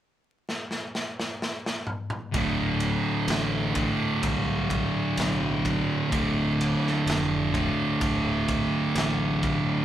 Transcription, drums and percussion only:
0.49 snare
0.71 snare
0.95 snare
1.20 snare
1.42 snare
1.66 snare
1.87 mid tom
2.10 mid tom
2.34 kick, ride
2.80 ride
3.28 snare, ride
3.75 kick, ride
4.23 kick, ride
4.70 kick, ride
5.17 snare, ride
5.65 kick, ride
6.12 kick, ride
6.61 ride
6.87 snare
7.07 snare, ride
7.54 kick, ride
8.01 kick, ride
8.48 kick, ride
8.96 snare, ride
9.43 kick, ride

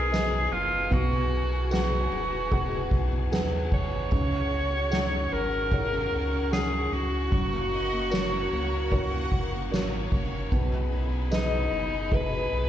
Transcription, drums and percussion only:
0.13 snare, ride, tambourine
0.52 ride
0.92 kick, ride
1.33 ride
1.71 snare, ride, tambourine
2.13 ride
2.52 kick, ride
2.91 kick, ride
3.32 snare, ride, tambourine
3.72 kick, ride
4.12 kick, ride
4.53 ride
4.92 snare, ride, tambourine
5.32 ride
5.71 kick, ride
6.12 ride
6.52 snare, ride, tambourine
6.92 ride
7.32 kick, ride
7.73 ride
8.11 snare, ride, tambourine
8.52 ride
8.91 kick, ride
9.32 kick, ride
9.72 snare, ride, tambourine
10.12 kick, ride
10.52 kick, ride
10.92 ride
11.31 snare, ride, tambourine
11.72 ride
12.11 kick, ride
12.51 ride

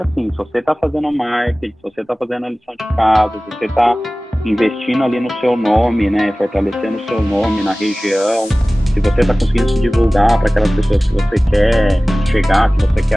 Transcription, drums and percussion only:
0.04 mid tom
0.29 mid tom
0.83 mid tom
1.47 mid tom
2.90 mid tom
3.16 mid tom
3.69 mid tom
4.33 mid tom
5.76 mid tom
6.01 mid tom
6.55 mid tom
7.18 mid tom
7.44 mid tom
8.50 kick, closed hi-hat
8.61 mid tom
8.68 closed hi-hat
8.86 closed hi-hat, mid tom
9.04 kick, closed hi-hat
9.22 snare, closed hi-hat
9.40 closed hi-hat, mid tom, tambourine
9.58 closed hi-hat
9.68 tambourine
9.76 closed hi-hat
9.93 kick, closed hi-hat
10.04 mid tom
10.12 closed hi-hat
10.29 closed hi-hat
10.47 closed hi-hat
10.58 snare
10.65 snare, closed hi-hat
10.83 closed hi-hat
10.93 kick, tambourine
11.01 closed hi-hat, tambourine
11.19 closed hi-hat
11.36 kick, closed hi-hat
11.47 mid tom
11.54 closed hi-hat
11.72 closed hi-hat, mid tom
11.90 kick, closed hi-hat
12.08 snare, closed hi-hat
12.26 closed hi-hat, mid tom, tambourine
12.44 closed hi-hat
12.54 tambourine
12.79 kick, closed hi-hat
12.90 mid tom
12.97 closed hi-hat
13.03 closed hi-hat
13.08 closed hi-hat
13.12 closed hi-hat

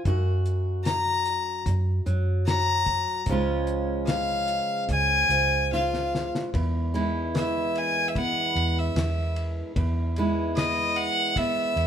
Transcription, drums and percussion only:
0.05 kick, closed hi-hat
0.46 closed hi-hat
0.85 snare, closed hi-hat
1.26 closed hi-hat
1.66 kick, closed hi-hat
2.06 closed hi-hat
2.47 snare, closed hi-hat
2.86 kick, closed hi-hat
3.26 kick, closed hi-hat
3.67 closed hi-hat
4.07 snare, closed hi-hat
4.48 closed hi-hat
4.89 kick, closed hi-hat
5.30 closed hi-hat
5.73 snare
5.94 snare
6.15 snare
6.35 snare
6.54 kick, ride
6.95 ride
7.35 snare, ride
7.75 ride
8.15 kick, ride
8.56 ride
8.96 snare, ride
9.36 ride
9.76 kick, ride
10.16 ride
10.57 snare, ride
10.96 ride
11.36 kick, ride
11.77 ride

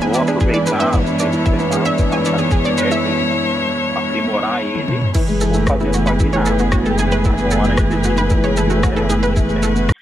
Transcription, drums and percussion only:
0.01 shaker
0.14 shaker
0.27 shaker
0.40 kick, shaker
0.54 shaker
0.66 shaker
0.80 shaker
0.93 kick, shaker
1.06 shaker
1.19 shaker
1.32 shaker
1.46 kick, shaker
1.59 shaker
1.72 shaker
1.85 shaker
1.98 kick, shaker
2.11 shaker
2.25 shaker
2.38 shaker
2.51 kick, shaker
2.64 shaker
2.77 shaker
2.91 shaker
4.75 high tom
4.88 mid tom
5.01 mid tom
5.15 kick, crash, shaker
5.28 shaker
5.41 shaker
5.54 shaker
5.67 kick, cross-stick, shaker
5.80 shaker
5.93 shaker
6.06 shaker
6.19 kick, shaker
6.33 shaker
6.46 shaker
6.59 shaker
6.72 kick, cross-stick, shaker
6.85 shaker
6.98 shaker
7.11 shaker
7.24 kick, shaker
7.38 shaker
7.51 shaker
7.64 shaker
7.77 kick, cross-stick, shaker
7.91 shaker
8.04 shaker
8.17 shaker
8.30 kick, shaker
8.44 shaker
8.57 shaker
8.70 shaker
8.83 kick, cross-stick, shaker
8.96 shaker
9.10 shaker
9.23 shaker
9.36 kick, shaker
9.49 shaker
9.63 shaker
9.76 shaker
9.89 kick, cross-stick, shaker

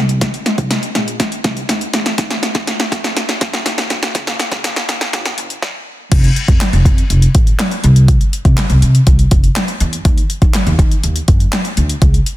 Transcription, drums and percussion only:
0.09 closed hi-hat
0.21 kick, snare, closed hi-hat
0.34 closed hi-hat
0.46 snare, closed hi-hat
0.58 kick, closed hi-hat
0.71 snare, closed hi-hat
0.83 closed hi-hat
0.95 snare, closed hi-hat
1.08 closed hi-hat
1.20 kick, snare, closed hi-hat
1.32 closed hi-hat
1.44 kick, snare, closed hi-hat
1.57 closed hi-hat
1.69 snare, closed hi-hat
1.81 closed hi-hat
1.93 snare, closed hi-hat
2.06 snare, closed hi-hat
2.18 kick, snare, closed hi-hat
2.30 snare, closed hi-hat
2.43 snare, closed hi-hat
2.55 kick, snare, closed hi-hat
2.67 snare, closed hi-hat
2.80 snare, closed hi-hat
2.92 kick, snare, closed hi-hat
3.04 snare, closed hi-hat
3.17 snare, closed hi-hat
3.29 snare, closed hi-hat
3.41 kick, snare, closed hi-hat
3.53 snare, closed hi-hat
3.66 snare, closed hi-hat
3.78 snare, closed hi-hat
3.90 snare, closed hi-hat
4.03 snare, closed hi-hat
4.15 kick, snare, closed hi-hat
4.27 snare, closed hi-hat
4.39 snare, closed hi-hat
4.52 kick, snare, closed hi-hat
4.64 snare, closed hi-hat
4.76 snare, closed hi-hat
4.89 snare, closed hi-hat
5.01 snare, closed hi-hat
5.13 snare, closed hi-hat
5.25 snare, closed hi-hat
5.38 closed hi-hat
5.50 closed hi-hat
5.62 kick, snare
6.12 kick, closed hi-hat, crash
6.24 closed hi-hat
6.36 closed hi-hat
6.48 kick, closed hi-hat
6.61 snare, clap, closed hi-hat
6.73 closed hi-hat
6.85 kick, closed hi-hat
6.98 closed hi-hat
7.10 closed hi-hat
7.22 closed hi-hat
7.35 kick, closed hi-hat
7.47 closed hi-hat
7.59 snare, clap, closed hi-hat
7.71 closed hi-hat
7.84 closed hi-hat
7.96 closed hi-hat
8.08 kick, closed hi-hat
8.21 closed hi-hat
8.33 closed hi-hat
8.45 kick, closed hi-hat
8.57 snare, clap, closed hi-hat
8.70 closed hi-hat
8.82 closed hi-hat
8.95 closed hi-hat
9.07 kick, closed hi-hat
9.19 closed hi-hat
9.31 kick, closed hi-hat
9.44 closed hi-hat
9.56 snare, clap, closed hi-hat
9.68 closed hi-hat
9.80 closed hi-hat
9.93 closed hi-hat
10.05 kick, closed hi-hat
10.18 closed hi-hat
10.30 closed hi-hat
10.42 kick, closed hi-hat
10.54 snare, clap, closed hi-hat
10.67 closed hi-hat
10.79 kick, closed hi-hat
10.91 closed hi-hat
11.04 closed hi-hat
11.16 closed hi-hat
11.28 kick, closed hi-hat
11.40 closed hi-hat
11.52 snare, clap, closed hi-hat
11.65 closed hi-hat
11.77 closed hi-hat
11.89 closed hi-hat
12.02 kick, closed hi-hat
12.14 closed hi-hat
12.26 closed hi-hat

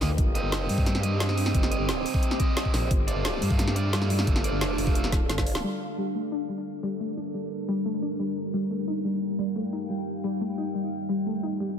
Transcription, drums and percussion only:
0.01 snare, open hi-hat
0.18 kick, closed hi-hat
0.35 closed hi-hat
0.52 snare, closed hi-hat
0.69 open hi-hat
0.78 kick
0.86 snare, closed hi-hat
0.95 snare
1.03 closed hi-hat
1.20 snare, closed hi-hat
1.29 snare
1.38 open hi-hat
1.46 snare
1.55 kick, closed hi-hat
1.63 snare
1.72 closed hi-hat
1.89 snare, closed hi-hat
2.06 open hi-hat
2.14 kick
2.23 closed hi-hat
2.31 snare
2.40 kick, closed hi-hat
2.57 snare, closed hi-hat
2.65 kick
2.74 snare, open hi-hat
2.91 kick, closed hi-hat
3.08 closed hi-hat
3.25 snare, closed hi-hat
3.42 open hi-hat
3.51 kick
3.59 snare, closed hi-hat
3.68 snare
3.76 closed hi-hat
3.93 snare, closed hi-hat
4.02 snare
4.10 open hi-hat
4.19 snare
4.27 kick, closed hi-hat
4.36 snare
4.44 closed hi-hat
4.61 snare, closed hi-hat
4.78 open hi-hat
4.87 kick
4.95 closed hi-hat
5.04 snare
5.12 kick, snare, closed hi-hat
5.29 snare, closed hi-hat
5.38 kick, snare
5.47 open hi-hat
5.55 snare

